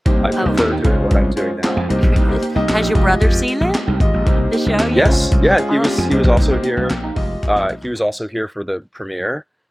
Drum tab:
HH |x-x-x-x-x-x-x-x-|x-x-x-x-x-x-x-x-|x-x-x-x-x-x-x-x-|x-x-x-o-x-x-x-o-|
CP |----x-------x---|----x-------x---|----x-------x---|----x---xx-xx-xx|
SD |----o-------o---|----o-------o---|----o-------o---|----o-----------|
BD |o-----o-o------o|o-----o-o-----o-|o-----o-o------o|o-----o-o-------|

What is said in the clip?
I Oh, prefer doing what I'm doing now. Has your brother seen it? The show yet? Yes, yeah, he Oh, was he was also here. Uh, he was also here for the premiere,